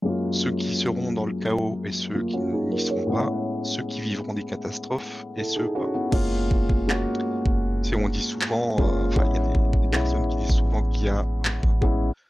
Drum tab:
CC |----------------|----------------|x---------------|----------------|
CP |----------------|----------------|----x-------x---|----x-------x---|
BD |----------------|----------------|o-oo---o------o-|o-oo---o-----oo-|